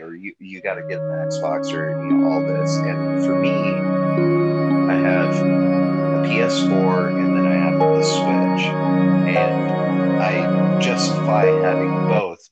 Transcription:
0.54 ambient pad D#3, synth drone A#3, glass harmonica C#5
0.58 synth drone D#3
1.04 ambient pad C#4
2.10 synth bell C#4
2.27 ambient pad F#3
2.33 ambient pad D#5
4.17 synth bell F4
4.70 synth bell C#4
7.80 synth bell A#4 G#5
9.35 synth bell C5 D#5 F#5
11.43 synth bell A#4

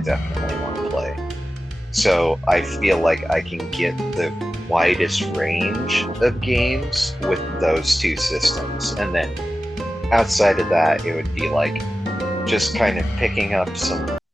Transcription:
0.09 tonewheel organ F2, kick, snare, crash
0.34 tonewheel organ A3 C4 D#4 F4 G#4, hollow-body jazz guitar A#4, kick, ride
0.49 tonewheel organ D#2, hollow-body jazz guitar A4, kick, hi-hat pedal, ride
0.75 tonewheel organ D#2, hollow-body jazz guitar G#4, ride
0.89 tonewheel organ D2, hollow-body jazz guitar A4, kick, ride
1.18 hollow-body jazz guitar F4
1.30 tonewheel organ C2, kick, hi-hat pedal, ride
1.56 ride
1.70 tonewheel organ A#1, kick, ride
1.97 snare
2.11 tonewheel organ C2, kick, hi-hat pedal, ride
2.50 tonewheel organ D2 A#3 C#4 D4 F4 G#4, kick, ride
2.91 tonewheel organ D#2, kick, hi-hat pedal, ride
3.17 ride
3.32 tonewheel organ F2, kick, ride
3.60 hollow-body jazz guitar A#4
3.72 tonewheel organ C3, hollow-body jazz guitar A4, kick, hi-hat pedal, ride
3.86 snare
3.98 hollow-body jazz guitar G#4, snare, ride
4.13 tonewheel organ G#2, hollow-body jazz guitar A4, kick, ride
4.41 hollow-body jazz guitar F4
4.53 tonewheel organ A2, kick, hi-hat pedal, ride
4.67 tonewheel organ F2
4.80 tonewheel organ D#2 A#3 C4 D4 D#4 G4
4.94 tonewheel organ G2, hollow-body jazz guitar A#4, kick, ride
5.20 hollow-body jazz guitar G4, snare
5.34 tonewheel organ F#2, kick, hi-hat pedal, ride
5.60 tonewheel organ A3 C4 D#4 F4 G#4, hollow-body jazz guitar A#4, snare, ride
5.74 tonewheel organ F2, hollow-body jazz guitar G#4, kick, ride
6.01 snare
6.14 tonewheel organ A1, hi-hat pedal
6.28 floor tom
6.42 floor tom
6.55 tonewheel organ A#1, hollow-body jazz guitar D5, kick, crash
6.82 hollow-body jazz guitar A#4
6.95 tonewheel organ C2, kick, hi-hat pedal, ride
7.22 tonewheel organ A#3 C#4 D4 F4 G#4, hollow-body jazz guitar D5, ride
7.35 tonewheel organ D2, hollow-body jazz guitar A#4, kick, ride
7.76 tonewheel organ C#2, kick, hi-hat pedal, ride
8.16 tonewheel organ A#1, hollow-body jazz guitar C5, kick, ride
8.43 tonewheel organ A#3 C#4 D4 F4 G#4, hollow-body jazz guitar A#4
8.57 tonewheel organ C2, kick, hi-hat pedal, ride
8.83 snare, ride
8.96 tonewheel organ C#2, hollow-body jazz guitar C5, kick, ride
9.23 hollow-body jazz guitar A#4
9.37 tonewheel organ D#2, hollow-body jazz guitar G#4, kick, hi-hat pedal, ride
9.63 ride
9.77 tonewheel organ F2, hollow-body jazz guitar C5, kick, snare, ride
10.03 tonewheel organ F2, hollow-body jazz guitar A4, kick
10.17 tonewheel organ G2, kick, hi-hat pedal, ride
10.30 tonewheel organ F2
10.43 tonewheel organ D#2 C4 D#4 F4 G#4 A4, ride
10.57 tonewheel organ G#2, hollow-body jazz guitar C5, kick, ride
10.85 hollow-body jazz guitar A#4
10.98 tonewheel organ A#2, hollow-body jazz guitar A4, kick, hi-hat pedal, ride
11.10 tonewheel organ A2
11.25 tonewheel organ F2, kick, ride
11.38 tonewheel organ A2, hollow-body jazz guitar C5, kick, ride
11.65 hollow-body jazz guitar A4, snare
11.79 tonewheel organ G2, kick, hi-hat pedal, ride
12.06 tonewheel organ F#3 C4 D4 F4 A#4, snare, ride
12.19 tonewheel organ F#2, hollow-body jazz guitar C5, kick, ride
12.46 hollow-body jazz guitar A#4, snare
12.59 tonewheel organ D2, hollow-body jazz guitar A#4, hi-hat pedal
12.74 snare
12.87 snare
12.99 tonewheel organ G2, kick, crash
13.40 tonewheel organ F2, kick, hi-hat pedal, ride
13.67 hollow-body jazz guitar A#3 A#4
13.81 tonewheel organ D2 F#3 A3 C#4 E4 G#4, hollow-body jazz guitar C4 C5, kick, ride
14.07 tonewheel organ G3 A#3 D4 F4 A4, hollow-body jazz guitar D4 D5

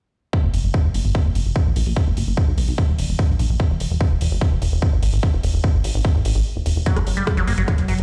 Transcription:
0.33 kick
0.43 analog synth bass F#1
0.54 analog synth bass F#1, open hi-hat
0.64 analog synth bass F#1
0.74 kick
0.84 analog synth bass F#1
0.94 analog synth bass F#1, open hi-hat
1.05 analog synth bass G1
1.15 kick
1.25 analog synth bass F#1
1.35 analog synth bass F#1, open hi-hat
1.45 analog synth bass F#1
1.56 kick
1.66 analog synth bass A#1
1.76 analog synth bass A#1, open hi-hat
1.86 analog synth bass A#1, open hi-hat
1.96 kick
2.07 analog synth bass F#1
2.17 analog synth bass F#1, open hi-hat
2.27 analog synth bass F#1
2.37 kick
2.47 analog synth bass B1
2.58 analog synth bass B1, open hi-hat
2.68 analog synth bass B1, open hi-hat
2.78 kick
2.88 analog synth bass E1
2.98 analog synth bass E1, open hi-hat
3.09 analog synth bass E1
3.19 kick
3.29 analog synth bass A#1
3.39 analog synth bass A#1, open hi-hat
3.50 analog synth bass A#1
3.60 kick
3.70 analog synth bass E1
3.80 analog synth bass E1, open hi-hat
3.90 analog synth bass E1
4.01 kick
4.11 analog synth bass E1
4.21 analog synth bass E1, open hi-hat
4.31 analog synth bass F#1
4.41 kick
4.52 analog synth bass E1
4.62 analog synth bass E1, open hi-hat
4.72 analog synth bass E1
4.82 kick
4.92 analog synth bass G#1
5.03 analog synth bass G#1, open hi-hat
5.13 analog synth bass G#1, open hi-hat
5.23 kick
5.33 analog synth bass E1
5.43 analog synth bass E1, open hi-hat
5.54 analog synth bass E1
5.64 kick
5.74 analog synth bass G#1
5.84 analog synth bass G#1, open hi-hat
5.94 analog synth bass G#1, open hi-hat
6.05 kick
6.15 analog synth bass G#1
6.25 analog synth bass G#1, open hi-hat
6.35 analog synth bass G#1
6.56 analog synth bass E1
6.66 analog synth bass E1, open hi-hat
6.76 analog synth bass E1
6.86 acid bass F#3, synth texture F#3, kick, closed hi-hat
6.96 analog synth bass F#1, acid bass F#4, cross-stick, closed hi-hat
7.07 analog synth bass F#1, open hi-hat
7.17 analog synth bass F#1, acid bass G3, closed hi-hat
7.27 kick, cross-stick, closed hi-hat
7.37 analog synth bass F#1, acid bass F#3, closed hi-hat
7.47 analog synth bass F#1, acid bass A#3, open hi-hat
7.58 analog synth bass G1, acid bass F#3, closed hi-hat
7.68 kick, cross-stick, closed hi-hat
7.78 analog synth bass F#1, closed hi-hat
7.88 analog synth bass F#1, acid bass F#3, open hi-hat
7.98 analog synth bass F#1, closed hi-hat

